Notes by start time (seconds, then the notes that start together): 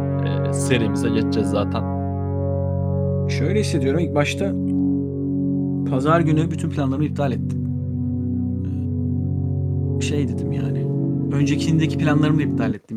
Already playing: F#2 C#3
6.47 F#2 C#3 F#3
6.80 B3
9.47 A4
9.83 E4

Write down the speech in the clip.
e, serimize geçeceğiz zaten. Şöyle hissediyorum. İlk başta pazar günü bütün planlarımı iptal ettim. Ee, Şey dedim yani. Öncekindeki planlarımı iptal ettim.